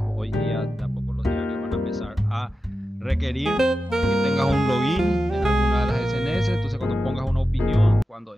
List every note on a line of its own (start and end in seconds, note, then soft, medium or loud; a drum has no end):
0.00 0.31 G#1 medium
0.32 0.78 A#1 medium
0.32 0.61 D#3 medium
0.32 0.61 G#3 medium
0.32 0.61 D4 medium
0.32 0.61 G4 medium
0.79 1.23 C2 medium
1.25 1.70 E2 medium
1.25 1.96 A#3 medium
1.25 1.96 D#4 medium
1.25 1.70 F4 medium
1.25 1.97 G4 medium
1.71 2.01 F2 medium
1.71 1.99 G3 medium
1.71 1.99 C4 soft
1.71 2.00 F4 soft
1.71 2.00 A#4 medium
2.03 muted upright bass stroke soft
2.17 2.47 G#2 medium
2.49 muted upright bass stroke soft
2.64 3.09 G2 medium
3.10 3.55 D#2 medium
3.43 3.56 G#3 medium
3.43 3.57 G#4 medium
3.56 4.01 F2 medium
3.56 3.71 C4 medium
3.56 3.73 C5 loud
3.89 4.51 A#3 medium
3.89 4.54 A#4 loud
4.02 4.47 G2 medium
4.02 4.31 G3 medium
4.02 4.31 C4 medium
4.02 4.32 F4 medium
4.02 4.32 A#4 medium
4.49 4.94 F2 medium
4.49 4.96 G#3 medium
4.49 4.97 G#4 medium
4.96 5.41 D#2 medium
4.96 5.31 F3 medium
4.96 5.32 F4 medium
5.29 5.42 G3 medium
5.29 5.43 G4 medium
5.42 5.87 C2 medium
5.42 5.91 G#3 medium
5.42 5.92 G#4 loud
5.88 6.33 A#1 medium
5.88 6.81 A#3 medium
5.88 6.82 A#4 medium
6.34 6.79 G#1 medium
6.81 7.26 G1 medium
6.81 7.10 F3 medium
6.81 7.10 A#3 medium
6.81 7.10 D#4 medium
6.81 7.10 G#4 medium
7.27 7.72 F1 medium
7.59 8.02 F3 medium
7.59 8.02 A#3 medium
7.59 8.02 D#4 medium
7.59 8.02 G#4 medium
7.73 8.02 G#1 medium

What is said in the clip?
Hoy día de a poco los diarios van a empezar a requerir que tengas un login en alguna de las SNS, entonces cuando pongas una opinión, cuando